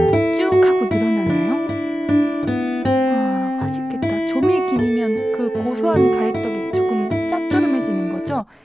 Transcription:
0.00 0.12 G4 medium
0.00 0.11 A4 medium
0.08 0.79 D2 medium
0.13 0.51 E4 medium
0.52 0.89 F#4 medium
0.91 1.67 E4 medium
1.26 1.97 D3 medium
1.26 2.06 D4 medium
1.69 2.84 E4 medium
2.09 2.46 D4 medium
2.43 3.13 D2 medium
2.47 2.84 B3 medium
2.85 4.01 C4 medium
3.61 4.31 D3 medium
4.02 4.40 E4 medium
4.43 4.78 F#4 medium
4.76 5.47 D2 medium
4.76 5.95 A4 medium
5.17 7.50 C4 soft
5.55 8.41 A3 soft
5.94 6.64 D3 medium
5.94 6.34 F#4 medium
6.34 6.72 E4 medium
6.73 7.11 F#4 medium
7.10 7.80 D2 medium
7.10 8.28 E4 medium
7.51 8.41 D4 medium
8.27 8.41 D3 medium

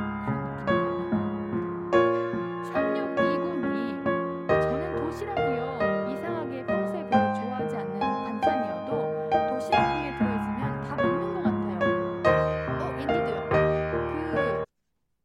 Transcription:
0.00 1.90 C#2 medium
0.00 1.10 G#2 soft
0.00 0.65 G#4 medium
0.00 0.63 F5 medium
0.27 1.89 C#3 soft
0.67 1.51 F3 soft
0.67 1.57 C#5 medium
1.12 1.91 G#2 soft
1.53 1.92 F3 soft
1.93 4.46 A#2 medium
1.93 3.16 F4 medium
1.93 2.79 C#5 medium
2.33 3.18 F3 soft
2.75 3.62 C#4 soft
2.75 3.20 D#5 medium
3.17 4.04 F3 soft
3.17 4.04 C#5 medium
3.63 4.47 C#4 soft
4.06 4.48 F3 soft
4.06 4.51 C#5 medium
4.49 7.09 D#2 soft
4.49 5.77 G4 medium
4.49 5.39 D#5 medium
4.93 6.25 A#2 soft
5.37 7.10 D#3 soft
5.37 5.82 F5 medium
5.80 6.67 G3 soft
5.80 6.67 D#5 medium
6.26 7.12 A#2 soft
6.68 7.12 G3 soft
6.68 7.10 D#5 medium
7.12 9.71 G#2 soft
7.12 8.42 C5 medium
7.12 8.04 G5 medium
7.59 8.90 D#3 soft
8.01 9.71 C4 soft
8.01 8.47 G#5 medium
8.43 9.30 G5 medium
8.47 9.33 D#4 soft
8.91 9.74 D#3 soft
9.32 9.75 D#4 soft
9.32 9.76 G5 medium
9.72 10.97 F5 medium
9.72 11.04 G#5 medium
9.77 12.23 C#2 medium
10.21 11.43 G#2 soft
10.62 12.23 C#3 soft
10.98 11.79 C#5 medium
11.04 11.84 F3 soft
11.45 12.24 G#2 soft
11.81 12.25 C#5 medium
11.86 12.25 F3 medium
12.25 13.47 D#2 medium
12.25 13.46 C5 medium
12.25 13.10 D#5 medium
12.68 13.48 C3 soft
13.09 13.49 D#3 soft
13.09 13.51 F5 medium
13.51 14.65 D#2 medium
13.51 14.65 G4 medium
13.51 14.38 D#5 medium
13.92 14.65 A#2 soft
14.33 14.65 D#3 soft
14.33 14.65 C#5 medium

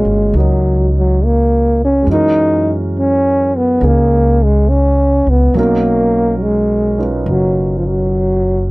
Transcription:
0.00 0.35 G#3 medium
0.00 2.06 A#3 soft
0.00 2.04 C#4 soft
0.00 2.07 F4 soft
0.00 0.34 F#4 soft
0.00 2.09 C#5 soft
0.05 0.31 G1 soft
0.33 2.03 C#2 medium
0.33 2.08 D#4 soft
0.33 2.08 F#4 soft
0.33 2.09 A#4 soft
0.38 0.91 F#3 medium
0.38 2.09 D#5 soft
0.98 1.26 F#3 medium
1.25 1.82 A#3 medium
1.85 2.07 C#4 medium
2.02 5.52 G#3 soft
2.02 3.78 C#4 soft
2.07 3.76 F#2 medium
2.07 5.54 E3 soft
2.07 5.56 F#4 soft
2.11 2.75 D#4 medium
2.11 5.57 A#4 soft
2.99 3.58 C#4 medium
3.57 3.87 B3 medium
3.79 5.23 C#2 medium
3.79 5.53 C#4 soft
3.79 5.54 D#4 soft
3.79 5.55 G#4 soft
3.85 4.46 A#3 medium
4.44 4.71 G#3 medium
4.70 5.31 C#4 medium
5.27 5.52 C#2 soft
5.27 5.58 B3 medium
5.54 7.23 B1 medium
5.54 8.70 B2 soft
5.54 8.70 F#3 soft
5.54 6.37 A#3 medium
5.54 6.96 C#4 soft
5.58 6.97 D#4 soft
5.58 8.70 A#4 medium
6.38 6.43 F#3 soft
6.38 7.11 G#3 medium
6.98 8.70 C#4 soft
6.98 8.70 D#4 soft
6.98 8.70 F4 soft
6.98 8.70 B4 soft
7.26 8.69 F#1 medium
7.26 7.75 F#3 medium
7.78 7.89 F3 soft
7.87 8.70 F#3 medium

